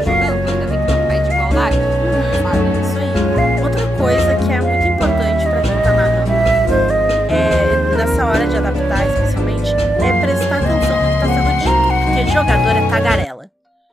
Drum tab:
HH |xxxxxxxx|xxxxxxxx|xxxxxxxx|xxxxxxxx|
SD |--r-r---|r--r---r|--r-r---|r--r---r|
BD |o---o--o|o--oo--o|o---o--o|o--oo--o|

HH |xxxxxxxx|xxxxxxxx|xxxxxxxx|xxxxxxxx|
SD |--r-r---|r--r---r|--r-r---|r--r---r|
BD |o---o--o|o--oo--o|o---o--o|o--oo--o|